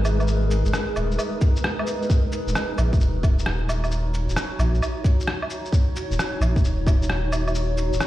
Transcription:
Already playing: G#1 G#3 D#4 G#4 A#4 B4
0.05 cabasa, low woodblock, shaker
0.20 low woodblock, shaker
0.27 shaker
0.51 cabasa
0.65 G#1, shaker
0.74 cross-stick, shaker
0.96 D#1, cabasa, low woodblock
1.12 shaker
1.19 low woodblock, shaker
1.41 kick, cabasa
1.56 shaker
1.64 cross-stick
1.79 low woodblock
1.87 cabasa, shaker
2.02 shaker
2.10 D#4, kick, shaker
2.32 cabasa
2.41 F#4
2.47 D#1, shaker
2.55 cross-stick, shaker
2.78 A#1, cabasa, low woodblock
2.93 kick, shaker
3.00 D#1 C#5, shaker
3.23 kick, cabasa, low woodblock
3.39 shaker
3.46 D#1, cross-stick
3.69 cabasa, low woodblock, shaker
3.84 low woodblock, shaker
3.91 shaker
4.14 cabasa
4.29 D#1, shaker
4.36 cross-stick, shaker
4.59 A#1, cabasa, low woodblock
4.75 shaker
4.82 low woodblock, shaker
5.04 kick, cabasa
5.20 shaker
5.27 cross-stick
5.42 low woodblock
5.50 cabasa, shaker
5.65 shaker
5.72 kick, shaker
5.96 cabasa
6.11 D#1, shaker
6.19 cross-stick, shaker
6.41 A#1, cabasa, low woodblock
6.56 kick, shaker
6.63 D#1, shaker
6.86 kick, cabasa, low woodblock
7.02 shaker
7.09 D#1, cross-stick
7.32 cabasa, low woodblock, shaker
7.47 low woodblock, shaker
7.55 shaker
7.78 cabasa
7.92 D#1, shaker
8.00 cross-stick, shaker

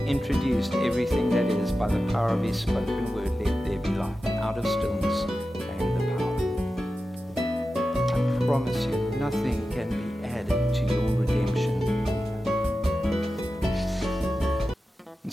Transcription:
Already playing: A2 G3 B3 D4 B4
0.13 E2, kick, closed hi-hat, shaker
0.32 E2 E3 G3 B3 D4 B4, kick, cross-stick, closed hi-hat, shaker
0.51 E2 G3 B3 D4, closed hi-hat, shaker
0.71 G3 B3 D4 C#5, cross-stick, closed hi-hat
0.91 B4, kick, closed hi-hat, shaker
1.10 A1 A2 F#3 B3 D4 A4, kick, closed hi-hat, shaker
1.30 F#3 B3 D4 D5, closed hi-hat, shaker
1.49 cross-stick, closed hi-hat, shaker
1.68 A1, kick, closed hi-hat, shaker
1.89 A1 A2 F#3 B3 D4, kick, closed hi-hat, shaker
2.08 A1, cross-stick, closed hi-hat, shaker
2.28 F#3 B3 D4, closed hi-hat
2.47 kick, closed hi-hat, shaker
2.67 G1 G3 B3 F#4 A4, kick, cross-stick, closed hi-hat, shaker
2.86 B3 F#4 A4, closed hi-hat, shaker
3.06 closed hi-hat, shaker
3.26 D2, kick, closed hi-hat, shaker
3.45 D2 D3 B3 F#4 A4, kick, cross-stick, closed hi-hat, shaker
3.64 G1, closed hi-hat, shaker
3.84 A1 G3 D4 E4, cross-stick, closed hi-hat
4.03 kick, closed hi-hat, shaker
4.23 A1 A2 G#3 C#4 E4 E5, shaker
4.42 shaker
4.62 G#3 C#4 E4 C#5, shaker
4.82 E2, shaker
5.01 E2 E3 G#3 C#4 E4 C#5, shaker
5.20 E2, shaker
5.28 B4
5.40 shaker
5.55 B4
5.59 D4 A4 C#5, shaker
5.79 B1 B3 A4, shaker
5.99 G#4, shaker
6.18 D4 A4 C#5, shaker
6.37 F#2 F#4, shaker
6.57 F#2 F#3, shaker
6.77 F#2 D4 A4 C#5, shaker
6.97 shaker
7.16 shaker
7.36 E2 E3 B3 D4 A4 E5, shaker
7.56 shaker
7.75 B3 D4 A4 C#5, shaker
7.94 B1 C#5, shaker
8.14 B1 B2 B3 D4 A4, shaker
8.33 B1, shaker
8.41 B4
8.53 shaker
8.67 B4
8.73 G#3 C#4 E4, shaker
8.92 A1 A2 A4, shaker
9.12 G#4, shaker
9.32 G#3 C#4 E4 A4, shaker
9.51 E2 G#4, shaker
9.71 E2 E3, shaker
9.90 E2 G#3 C#4 E4, shaker
10.30 shaker
10.49 B1 B2 A3 D4 E4 D5, kick, closed hi-hat, shaker
10.68 closed hi-hat, shaker
10.88 A3 D4 E4 B4, cross-stick, closed hi-hat, shaker
11.07 B1, kick, closed hi-hat, shaker
11.27 B1 B2 A3 D4 E4 B4, kick, closed hi-hat, shaker
11.46 B1, cross-stick, closed hi-hat, shaker
11.56 A4
11.66 closed hi-hat, shaker
11.81 A4
11.85 G#3 C#4 E4, kick, closed hi-hat, shaker
12.05 A1 A2 E5, kick, cross-stick, closed hi-hat, shaker
12.25 closed hi-hat, shaker
12.44 G#3 C#4 E4 C#5, closed hi-hat
12.64 E2, kick, closed hi-hat, shaker
12.83 E2 E3 C#5, kick, cross-stick, closed hi-hat, shaker
13.03 E2 G#3 C#4 E4, closed hi-hat, shaker
13.12 B4
13.23 cross-stick, closed hi-hat
13.38 B4, shaker
13.42 kick, closed hi-hat
13.62 F#1 F#3 C#4 E4 A4 E5, kick, closed hi-hat, shaker
13.82 closed hi-hat, shaker
14.01 C#4 E4 A4 C#5, cross-stick, closed hi-hat
14.21 C#2 C#5, kick, closed hi-hat, shaker
14.40 C#2 C#3 C#4 E4 A4 C#5, kick, closed hi-hat, shaker
14.60 A1, cross-stick, closed hi-hat, shaker
14.69 B4

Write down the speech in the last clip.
introduced everything that is by the power of his spoken word, let there be light. Out of stillness came the power. Promise you, nothing can be added to your redemption either. And